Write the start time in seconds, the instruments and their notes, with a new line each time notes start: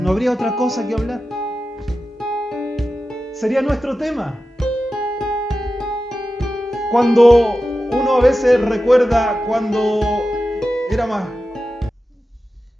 0.07 steel-string acoustic guitar E3, kick
0.39 steel-string acoustic guitar G#4
0.70 steel-string acoustic guitar D4
0.98 steel-string acoustic guitar E3, kick
1.31 steel-string acoustic guitar G#4
1.88 steel-string acoustic guitar E3, kick
2.20 steel-string acoustic guitar G#4
2.51 steel-string acoustic guitar D4
2.78 steel-string acoustic guitar E3, kick
3.10 steel-string acoustic guitar A4
3.68 steel-string acoustic guitar E3, kick
3.99 steel-string acoustic guitar E4
4.59 steel-string acoustic guitar E3 C5, kick
4.92 steel-string acoustic guitar G#4
5.21 steel-string acoustic guitar G#4
5.50 steel-string acoustic guitar E3 G4, kick
5.80 steel-string acoustic guitar G#4
6.11 steel-string acoustic guitar G4
6.40 steel-string acoustic guitar E3 G4, kick
6.73 steel-string acoustic guitar G#4
7.02 steel-string acoustic guitar G4
7.30 steel-string acoustic guitar E3 G4, kick
7.62 steel-string acoustic guitar D4
7.92 steel-string acoustic guitar G#4
8.20 steel-string acoustic guitar E3, kick
8.52 steel-string acoustic guitar E4
9.11 steel-string acoustic guitar E3 G#4, kick
9.43 steel-string acoustic guitar E4
9.72 steel-string acoustic guitar G4
10.01 steel-string acoustic guitar E3 G#4, kick
10.33 steel-string acoustic guitar E4
10.62 steel-string acoustic guitar B4
10.90 steel-string acoustic guitar A2 A4, kick
11.24 steel-string acoustic guitar E4
11.55 steel-string acoustic guitar C#4
11.82 steel-string acoustic guitar A2, kick